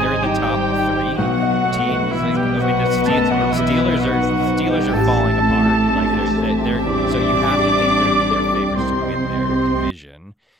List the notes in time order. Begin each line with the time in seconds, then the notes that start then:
Already playing: G#1 D#3 G#3 C4 D#4 G#4 C5 D5 D#5 G#5
0.00 C5
0.22 G3 D#4 G4 G5
0.47 C5
0.71 D5
0.94 C5
1.17 B1 F#3 B3 F#4 B4 D#5 F#5
1.41 D#5
1.65 A3 B3
1.88 B4
2.11 E3 B3 E4 E5
2.34 G3 G4 B4 G5
2.58 F#3 F#4 C5 F#5
2.84 B4
3.05 F#2 A3 A5
3.09 A4
3.29 F#3 F#4 D#5 F#5
3.52 E3 B3 E4 E5
3.77 B4
3.98 F#3 B3 D#4 F#4 F#5
4.23 B4
4.45 C5
4.69 G3 G4 B4 G5
4.93 A1 A3 C4 G4 A4 E5 A5
5.19 E5
5.42 C4 E4
5.66 G4
5.90 C4 D4
6.13 G4
6.37 C4 A4
6.61 G4
6.85 E2 G3 D4 D5 D6
7.10 E5
7.34 C4
7.58 G4
7.83 C4
8.06 G4
8.30 A4
8.54 G4
8.75 C2 C4 G4 C5 D#5 C6
9.01 D#5
9.25 C4
9.49 G4
9.72 A3 C4